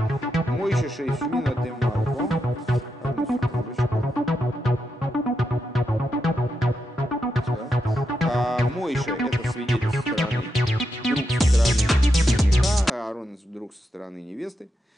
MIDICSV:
0, 0, Header, 1, 4, 480
1, 0, Start_track
1, 0, Key_signature, 2, "minor"
1, 0, Tempo, 491803
1, 1532, Time_signature, 4, 2, 24, 8
1, 12588, End_track
2, 0, Start_track
2, 0, Title_t, "Acid bass"
2, 0, Program_c, 0, 38
2, 92, Note_on_c, 0, 49, 79
2, 163, Note_off_c, 0, 49, 0
2, 222, Note_on_c, 0, 62, 74
2, 282, Note_off_c, 0, 62, 0
2, 333, Note_on_c, 0, 52, 97
2, 403, Note_off_c, 0, 52, 0
2, 460, Note_on_c, 0, 47, 74
2, 553, Note_off_c, 0, 47, 0
2, 701, Note_on_c, 0, 47, 97
2, 793, Note_off_c, 0, 47, 0
2, 1054, Note_on_c, 0, 49, 81
2, 1123, Note_off_c, 0, 49, 0
2, 1182, Note_on_c, 0, 62, 75
2, 1243, Note_off_c, 0, 62, 0
2, 1293, Note_on_c, 0, 59, 73
2, 1363, Note_off_c, 0, 59, 0
2, 1422, Note_on_c, 0, 47, 100
2, 1458, Note_off_c, 0, 47, 0
2, 1532, Note_on_c, 0, 47, 84
2, 1603, Note_off_c, 0, 47, 0
2, 1772, Note_on_c, 0, 47, 100
2, 1843, Note_off_c, 0, 47, 0
2, 1900, Note_on_c, 0, 45, 80
2, 1993, Note_off_c, 0, 45, 0
2, 2011, Note_on_c, 0, 49, 81
2, 2082, Note_off_c, 0, 49, 0
2, 2140, Note_on_c, 0, 62, 71
2, 2202, Note_off_c, 0, 62, 0
2, 2250, Note_on_c, 0, 52, 99
2, 2322, Note_off_c, 0, 52, 0
2, 2380, Note_on_c, 0, 47, 72
2, 2472, Note_off_c, 0, 47, 0
2, 2619, Note_on_c, 0, 47, 95
2, 2712, Note_off_c, 0, 47, 0
2, 2971, Note_on_c, 0, 49, 81
2, 3042, Note_off_c, 0, 49, 0
2, 3100, Note_on_c, 0, 62, 73
2, 3162, Note_off_c, 0, 62, 0
2, 3212, Note_on_c, 0, 59, 75
2, 3282, Note_off_c, 0, 59, 0
2, 3341, Note_on_c, 0, 47, 103
2, 3378, Note_off_c, 0, 47, 0
2, 3453, Note_on_c, 0, 47, 82
2, 3523, Note_off_c, 0, 47, 0
2, 3693, Note_on_c, 0, 47, 97
2, 3763, Note_off_c, 0, 47, 0
2, 3823, Note_on_c, 0, 45, 75
2, 3914, Note_off_c, 0, 45, 0
2, 3933, Note_on_c, 0, 49, 78
2, 4003, Note_off_c, 0, 49, 0
2, 4062, Note_on_c, 0, 62, 72
2, 4123, Note_off_c, 0, 62, 0
2, 4173, Note_on_c, 0, 52, 93
2, 4243, Note_off_c, 0, 52, 0
2, 4302, Note_on_c, 0, 47, 75
2, 4393, Note_off_c, 0, 47, 0
2, 4541, Note_on_c, 0, 47, 98
2, 4633, Note_off_c, 0, 47, 0
2, 4893, Note_on_c, 0, 49, 78
2, 4963, Note_off_c, 0, 49, 0
2, 5021, Note_on_c, 0, 62, 75
2, 5082, Note_off_c, 0, 62, 0
2, 5133, Note_on_c, 0, 59, 74
2, 5203, Note_off_c, 0, 59, 0
2, 5261, Note_on_c, 0, 47, 98
2, 5297, Note_off_c, 0, 47, 0
2, 5373, Note_on_c, 0, 47, 83
2, 5443, Note_off_c, 0, 47, 0
2, 5612, Note_on_c, 0, 47, 98
2, 5683, Note_off_c, 0, 47, 0
2, 5741, Note_on_c, 0, 45, 79
2, 5833, Note_off_c, 0, 45, 0
2, 5852, Note_on_c, 0, 49, 80
2, 5923, Note_off_c, 0, 49, 0
2, 5980, Note_on_c, 0, 62, 76
2, 6042, Note_off_c, 0, 62, 0
2, 6092, Note_on_c, 0, 52, 97
2, 6162, Note_off_c, 0, 52, 0
2, 6219, Note_on_c, 0, 47, 76
2, 6312, Note_off_c, 0, 47, 0
2, 6458, Note_on_c, 0, 47, 97
2, 6551, Note_off_c, 0, 47, 0
2, 6811, Note_on_c, 0, 49, 77
2, 6882, Note_off_c, 0, 49, 0
2, 6939, Note_on_c, 0, 62, 77
2, 7001, Note_off_c, 0, 62, 0
2, 7051, Note_on_c, 0, 59, 77
2, 7122, Note_off_c, 0, 59, 0
2, 7179, Note_on_c, 0, 47, 99
2, 7217, Note_off_c, 0, 47, 0
2, 7292, Note_on_c, 0, 47, 81
2, 7362, Note_off_c, 0, 47, 0
2, 7530, Note_on_c, 0, 47, 96
2, 7602, Note_off_c, 0, 47, 0
2, 7660, Note_on_c, 0, 45, 74
2, 7752, Note_off_c, 0, 45, 0
2, 7771, Note_on_c, 0, 49, 79
2, 7842, Note_off_c, 0, 49, 0
2, 7899, Note_on_c, 0, 62, 74
2, 7961, Note_off_c, 0, 62, 0
2, 8011, Note_on_c, 0, 52, 102
2, 8082, Note_off_c, 0, 52, 0
2, 8138, Note_on_c, 0, 47, 73
2, 8231, Note_off_c, 0, 47, 0
2, 8379, Note_on_c, 0, 47, 95
2, 8472, Note_off_c, 0, 47, 0
2, 8732, Note_on_c, 0, 49, 81
2, 8803, Note_off_c, 0, 49, 0
2, 8859, Note_on_c, 0, 62, 77
2, 8921, Note_off_c, 0, 62, 0
2, 8972, Note_on_c, 0, 59, 73
2, 9043, Note_off_c, 0, 59, 0
2, 9101, Note_on_c, 0, 47, 98
2, 9137, Note_off_c, 0, 47, 0
2, 9212, Note_on_c, 0, 47, 81
2, 9283, Note_off_c, 0, 47, 0
2, 9452, Note_on_c, 0, 47, 102
2, 9522, Note_off_c, 0, 47, 0
2, 9579, Note_on_c, 0, 45, 76
2, 9672, Note_off_c, 0, 45, 0
2, 9692, Note_on_c, 0, 49, 82
2, 9763, Note_off_c, 0, 49, 0
2, 9820, Note_on_c, 0, 62, 76
2, 9882, Note_off_c, 0, 62, 0
2, 9932, Note_on_c, 0, 52, 97
2, 10003, Note_off_c, 0, 52, 0
2, 10060, Note_on_c, 0, 47, 77
2, 10152, Note_off_c, 0, 47, 0
2, 10299, Note_on_c, 0, 47, 93
2, 10392, Note_off_c, 0, 47, 0
2, 10411, Note_on_c, 0, 45, 75
2, 10517, Note_off_c, 0, 45, 0
2, 10540, Note_on_c, 0, 59, 74
2, 10577, Note_off_c, 0, 59, 0
2, 10780, Note_on_c, 0, 59, 72
2, 10872, Note_off_c, 0, 59, 0
2, 10892, Note_on_c, 0, 50, 77
2, 10935, Note_off_c, 0, 50, 0
2, 11022, Note_on_c, 0, 47, 76
2, 11113, Note_off_c, 0, 47, 0
2, 11133, Note_on_c, 0, 47, 84
2, 11203, Note_off_c, 0, 47, 0
2, 11371, Note_on_c, 0, 47, 102
2, 11442, Note_off_c, 0, 47, 0
2, 11499, Note_on_c, 0, 45, 83
2, 11592, Note_off_c, 0, 45, 0
2, 11611, Note_on_c, 0, 49, 84
2, 11682, Note_off_c, 0, 49, 0
2, 11739, Note_on_c, 0, 62, 78
2, 11801, Note_off_c, 0, 62, 0
2, 11851, Note_on_c, 0, 52, 101
2, 11922, Note_off_c, 0, 52, 0
2, 11980, Note_on_c, 0, 47, 80
2, 12072, Note_off_c, 0, 47, 0
2, 12220, Note_on_c, 0, 47, 96
2, 12312, Note_off_c, 0, 47, 0
2, 12588, End_track
3, 0, Start_track
3, 0, Title_t, "Sub bass"
3, 0, Program_c, 1, 38
3, 11372, Note_on_c, 1, 35, 107
3, 11558, Note_off_c, 1, 35, 0
3, 11853, Note_on_c, 1, 35, 79
3, 12038, Note_off_c, 1, 35, 0
3, 12332, Note_on_c, 1, 35, 92
3, 12518, Note_off_c, 1, 35, 0
3, 12588, End_track
4, 0, Start_track
4, 0, Title_t, "Drums"
4, 11132, Note_on_c, 9, 36, 119
4, 11132, Note_on_c, 9, 42, 99
4, 11132, Note_on_c, 9, 49, 107
4, 11137, Note_on_c, 9, 82, 55
4, 11229, Note_off_c, 9, 42, 0
4, 11229, Note_off_c, 9, 49, 0
4, 11230, Note_off_c, 9, 36, 0
4, 11234, Note_off_c, 9, 82, 0
4, 11260, Note_on_c, 9, 42, 41
4, 11265, Note_on_c, 9, 82, 34
4, 11357, Note_off_c, 9, 42, 0
4, 11362, Note_off_c, 9, 82, 0
4, 11371, Note_on_c, 9, 46, 109
4, 11469, Note_off_c, 9, 46, 0
4, 11500, Note_on_c, 9, 42, 43
4, 11505, Note_on_c, 9, 82, 69
4, 11598, Note_off_c, 9, 42, 0
4, 11602, Note_off_c, 9, 82, 0
4, 11611, Note_on_c, 9, 42, 97
4, 11612, Note_on_c, 9, 36, 122
4, 11614, Note_on_c, 9, 39, 124
4, 11616, Note_on_c, 9, 82, 58
4, 11709, Note_off_c, 9, 42, 0
4, 11710, Note_off_c, 9, 36, 0
4, 11711, Note_off_c, 9, 39, 0
4, 11714, Note_off_c, 9, 82, 0
4, 11740, Note_on_c, 9, 42, 44
4, 11745, Note_on_c, 9, 82, 36
4, 11837, Note_off_c, 9, 42, 0
4, 11842, Note_off_c, 9, 82, 0
4, 11851, Note_on_c, 9, 46, 105
4, 11948, Note_off_c, 9, 46, 0
4, 11980, Note_on_c, 9, 38, 60
4, 11980, Note_on_c, 9, 42, 43
4, 11980, Note_on_c, 9, 45, 96
4, 11985, Note_on_c, 9, 82, 69
4, 12077, Note_off_c, 9, 38, 0
4, 12077, Note_off_c, 9, 42, 0
4, 12077, Note_off_c, 9, 45, 0
4, 12082, Note_off_c, 9, 82, 0
4, 12091, Note_on_c, 9, 42, 98
4, 12092, Note_on_c, 9, 36, 114
4, 12096, Note_on_c, 9, 82, 55
4, 12188, Note_off_c, 9, 42, 0
4, 12189, Note_off_c, 9, 36, 0
4, 12193, Note_off_c, 9, 82, 0
4, 12220, Note_on_c, 9, 42, 42
4, 12220, Note_on_c, 9, 45, 95
4, 12225, Note_on_c, 9, 82, 33
4, 12318, Note_off_c, 9, 42, 0
4, 12318, Note_off_c, 9, 45, 0
4, 12322, Note_off_c, 9, 82, 0
4, 12331, Note_on_c, 9, 45, 84
4, 12331, Note_on_c, 9, 46, 108
4, 12429, Note_off_c, 9, 45, 0
4, 12429, Note_off_c, 9, 46, 0
4, 12459, Note_on_c, 9, 42, 43
4, 12464, Note_on_c, 9, 82, 70
4, 12557, Note_off_c, 9, 42, 0
4, 12562, Note_off_c, 9, 82, 0
4, 12588, End_track
0, 0, End_of_file